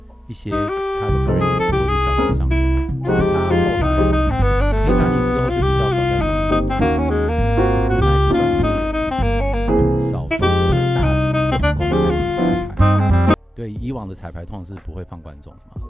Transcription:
0.51 D#4
0.69 G4
1.09 C2
1.27 F3 C4 D#4 A4
1.41 G#4
1.59 A4
1.69 C2 G4
1.88 G#4
2.17 G#3 C4 C#4 A#4
2.29 C2
2.50 E4
2.89 C2
3.04 F3 G#3 D#4 F4
3.08 F#4 G4
3.19 F2 G4
3.49 F3 G#3 D#4 F4 G4
3.68 muted upright bass stroke
3.79 C2 D#4
3.97 F3 G#3 D#4 G4
4.12 D#4
4.27 G#1 C4
4.39 G1 B3
4.61 D4
4.72 A3
4.87 F3 B3 D4 G4
4.99 B1
5.50 F4
5.59 C2 G4
5.92 F4
6.19 G1 D#4
6.49 D#3 A#3 C4 D#4 G4
6.69 C4
6.79 D#2 D#3 A#3 C#4 F#4
6.98 C#4
7.10 G#3
7.29 A#3
7.38 G#1
7.57 A#3 C4 F4 F#4
7.89 F#4
7.99 C#2 G4
8.29 D2 D#3 A#3 C#4 F4
8.33 F4
8.59 G#1 D#4
8.93 D#4
9.07 muted upright bass stroke
9.11 C4
9.19 G1
9.23 A#3
9.41 C#4
9.53 A#3
9.68 E3 A#3 C4 G#4
9.79 C2
10.27 E4, muted upright bass stroke
10.39 F2 F3 G#3 D#4 G4
10.69 C3 F4
10.99 C2
11.03 D#4
11.33 D#4
11.52 C4
11.59 D2 D4
11.80 F4
11.90 F3 C4 D4 G4 G#4
12.10 F4
12.20 G1
12.37 F3 B3 D4 E4
12.79 G2 C4 D#4
12.97 G#3 C4
13.09 F2 G3 C4
13.27 D#3 G3 A#3 C4 D#4 G4

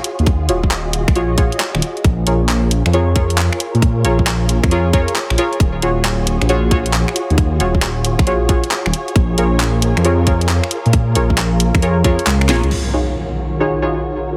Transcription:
Already playing: F4 F#4 G#4 C#5
0.04 open hi-hat
0.19 D#2, closed hi-hat
0.26 D#5, kick, closed hi-hat
0.49 D#1 F4 F#4 G#4 C#5, open hi-hat
0.64 kick
0.71 clap, closed hi-hat
0.93 open hi-hat
1.08 A#1, finger snap, kick, closed hi-hat
1.15 F4 F#4 G#4 C#5, closed hi-hat
1.38 A#1 F4 F#4 G#4 C#5, kick, open hi-hat
1.52 closed hi-hat
1.60 clap, closed hi-hat
1.75 D#1, finger snap
1.82 open hi-hat
1.97 closed hi-hat
2.04 A#1 F4 G#4 A#4 C#5, kick, closed hi-hat
2.27 A#1 F4 G#4 A#4 C#5, open hi-hat
2.49 clap, closed hi-hat
2.71 open hi-hat
2.86 F2, finger snap, closed hi-hat
2.93 F4 G#4 A#4 C#5, closed hi-hat
3.16 F4 G#4 A#4 C#5, kick, open hi-hat
3.30 closed hi-hat
3.38 clap, closed hi-hat
3.53 finger snap
3.60 open hi-hat
3.74 A#2, closed hi-hat
3.82 kick, closed hi-hat
4.04 A#1 F4 G#4 A#4 C#5, open hi-hat
4.19 kick
4.27 clap, closed hi-hat
4.49 open hi-hat
4.63 F2, finger snap, kick, closed hi-hat
4.71 F4 G#4 A#4 C#5, closed hi-hat
4.93 F2 F4 G#4 A#4 C#5, kick, open hi-hat
5.08 closed hi-hat
5.16 clap, closed hi-hat
5.30 A#1, finger snap
5.38 F4 G#4 A#4 C#5, open hi-hat
5.53 closed hi-hat
5.60 D#1 F4 F#4, kick, closed hi-hat
5.82 D#1 F4 F#4 G#4 C#5, open hi-hat
6.05 clap, closed hi-hat
6.27 open hi-hat
6.41 A#1, finger snap, closed hi-hat
6.49 F4 F#4 G#4 C#5, closed hi-hat
6.71 F4 F#4 G#4 C#5, kick, open hi-hat
6.86 closed hi-hat
6.93 clap, closed hi-hat
7.08 finger snap
7.16 open hi-hat
7.30 D#2, closed hi-hat
7.38 kick, closed hi-hat
7.60 D#1 F4 F#4 G#4 C#5, open hi-hat
7.75 kick
7.82 clap, closed hi-hat
8.05 open hi-hat
8.19 A#1, finger snap, kick, closed hi-hat
8.27 F4 F#4 G#4 C#5, closed hi-hat
8.49 A#1 F4 F#4 G#4 C#5, kick, open hi-hat
8.64 closed hi-hat
8.71 clap, closed hi-hat
8.86 D#1, finger snap
8.94 open hi-hat
9.08 closed hi-hat
9.16 A#1 F4 A#4, kick, closed hi-hat
9.38 A#1 F4 G#4 A#4 C#5, open hi-hat
9.60 clap, closed hi-hat
9.82 open hi-hat
9.97 F2, finger snap, closed hi-hat
10.05 F4 G#4 A#4 C#5, closed hi-hat
10.27 F4 G#4 A#4 C#5, kick, open hi-hat
10.41 closed hi-hat
10.49 clap, closed hi-hat
10.64 finger snap
10.71 open hi-hat
10.86 A#2, closed hi-hat
10.93 kick, closed hi-hat
11.15 A#1 F4 G#4 A#4 C#5, open hi-hat
11.30 kick
11.38 clap, closed hi-hat
11.60 open hi-hat
11.74 F2, finger snap, kick, closed hi-hat
11.82 F4 G#4 A#4 C#5, closed hi-hat
12.04 F2 F4 G#4 A#4 C#5, kick, open hi-hat
12.19 closed hi-hat
12.26 C#2, clap, closed hi-hat
12.41 finger snap
12.49 A#1 F4 G#4 A#4 C#5, snare, open hi-hat
12.63 C#2, closed hi-hat
12.71 D#3 F4 F#4 G#4 A#4 C#5, crash, impact
12.93 D#4 F4 F#4 G#4 C#5
13.60 D#4 F4 F#4 G#4 C#5
13.82 D#4 F4 F#4 G#4 C#5

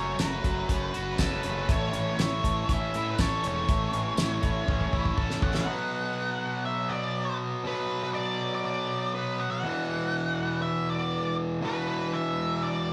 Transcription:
Already playing: F#1 F#3 A3 C#4 A4 C#5
0.19 F#1 A3 F#4 B4, snare, closed hi-hat, tambourine
0.44 F#1 F#3, kick, closed hi-hat
0.69 F#1 C#4, kick, closed hi-hat
0.93 F#1 F#4, closed hi-hat
1.18 F#1 C#4 A4 B4, kick, snare, closed hi-hat, tambourine
1.43 F#1 A3 C#4, closed hi-hat
1.58 B4
1.69 A1 A2 A3 C#5, kick, closed hi-hat
1.93 A1 E3 C#4, closed hi-hat
2.18 A1 A3 E4 C#5, snare, closed hi-hat, tambourine
2.44 A1 E3 A3, kick, closed hi-hat
2.69 A1 C#4 E5, kick, closed hi-hat
2.94 A2 E4, closed hi-hat
3.10 B4
3.18 A1 C#4 A4 C#5, kick, snare, closed hi-hat, tambourine
3.44 E1 A3 C#4, closed hi-hat
3.48 C#5
3.68 A1 A2 A3, kick, closed hi-hat
3.93 A1 E3 C#4, closed hi-hat
4.17 A1 A3 E4, snare, closed hi-hat, tambourine
4.42 A1 E3 A3, kick, closed hi-hat
4.68 A1 C#4, kick
4.81 kick
4.93 A1 E4, kick
5.05 kick
5.17 A1 C#4 A4, kick
5.30 snare
5.42 A1 A3 C#4 F#5, kick
5.55 F#5, snare
5.65 B2 F#3 B3
6.65 E5
6.89 D5
7.64 B2 F#3 B3 B4
8.04 B4
8.14 D5
8.55 D5
8.65 D5
9.14 B4
9.40 F#5
9.51 F#5
9.63 E2 B2 E3
10.62 E5
10.90 D5
11.61 E2 B2 E3 B4
12.13 E5
12.63 D5

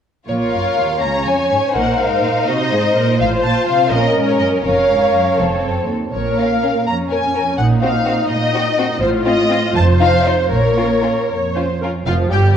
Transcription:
0.28 A#1 A#2 F4 A#4 C#5
0.52 F#2 F5
0.78 D#2
1.01 C#2 C#4 C#5 A#5
1.26 F2 G#5
1.51 G#2
1.74 A#1 A#2 D#4 A#4 C5 F#5
1.99 G#2 F5
2.23 A#2
2.47 C3 F#4 D#5
2.71 G#2 G#4
2.95 A#2 A#4
3.18 A1 A2 F4 C5 F5
3.43 A#2 A5
3.67 C3 F5
3.91 A#1 A#2 C#4 A#4 D#5
4.15 G#2
4.28 C#5
4.39 F#2 D#5
4.63 F1 F2 C#4 A#4 C#5 F5
4.89 G#2
5.13 F#2
5.38 F1 F2 C4 A4
5.62 F#2
5.88 D#2
6.13 A#1 A#2 A#4 C#5
6.38 C#4 A#4 F5
6.63 C#4 A#4
6.87 F2 C#4 A#5
7.10 C#4 A#4 G#5
7.34 C#4 A#4
7.58 A#1 A#2 D#4 F#5
7.82 C4 F#4 F5
8.06 C4 F#4
8.30 A#2 D#5
8.54 C4 F#4
8.78 C4 F#4
9.01 A1 A2 F4 C5
9.26 C4 F4 D#5
9.50 C4 F4
9.75 F1 F2 C5 A5
10.00 D#4 F4 F5
10.26 D#4 F4 C5
10.51 A#1 A#2 A#4 C#5
10.77 C#4 F4
11.03 C#4 F4
11.29 F2 C#5
11.55 C#4 F4 C5
11.82 C#4 F4 A#4
12.06 F1 F2 F3 F4 F5
12.31 G1 G2 G3 G4 G5

